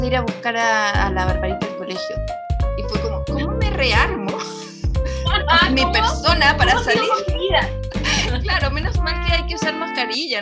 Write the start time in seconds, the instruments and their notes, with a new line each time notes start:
Already playing: fingered electric bass D2, grand piano C3 A#3 D4 C5
0.28 snare, closed hi-hat
0.60 grand piano C#5, closed hi-hat
0.94 fingered electric bass C#2, grand piano F3 B3 D#4, kick, closed hi-hat
1.28 grand piano D#5, kick, closed hi-hat
1.50 grand piano F5
1.62 grand piano C#5, snare, closed hi-hat
1.95 grand piano D#5, closed hi-hat
2.16 fingered electric bass G#1
2.28 grand piano F5, closed hi-hat
2.50 kick, closed hi-hat
2.60 fingered electric bass G#1, grand piano C#5, kick, closed hi-hat
2.84 grand piano B4
2.94 fingered electric bass C#2, grand piano C#5, snare, closed hi-hat
3.27 fingered electric bass C2, grand piano E3 G3 A#3 D4 D5, closed hi-hat
3.51 grand piano C5
3.61 kick, closed hi-hat
3.95 grand piano A#4, kick, closed hi-hat
4.28 grand piano A4, snare, closed hi-hat
4.62 closed hi-hat
4.84 fingered electric bass C2, kick
4.95 grand piano C5, kick, closed hi-hat
5.17 closed hi-hat
5.26 fingered electric bass D2, kick, closed hi-hat
5.39 grand piano D5
5.61 fingered electric bass C2, grand piano E3 A3 A#3 D4, snare, closed hi-hat
5.84 grand piano F5
5.94 closed hi-hat
6.28 fingered electric bass F1, grand piano D#3 G3 A3 D4 D#5, kick, closed hi-hat
6.51 grand piano D5
6.61 kick, closed hi-hat
6.72 grand piano A#4
6.95 grand piano C5, snare, closed hi-hat
7.17 grand piano D5, closed hi-hat
7.28 kick, closed hi-hat
7.33 grand piano B4
7.39 grand piano C5
7.50 fingered electric bass G1
7.62 snare, closed hi-hat
7.83 closed hi-hat
7.94 fingered electric bass G1, grand piano D#3 G3 A3 D4, snare, closed hi-hat
8.17 snare
8.28 fingered electric bass C2, closed hi-hat, mid tom
8.60 fingered electric bass A1, closed hi-hat, floor tom
8.83 floor tom
8.95 fingered electric bass A#1, muted trumpet F4, kick, closed hi-hat
9.28 kick, closed hi-hat
9.52 muted trumpet A4
9.61 grand piano A3 C4 D4 F4, snare, closed hi-hat
9.95 closed hi-hat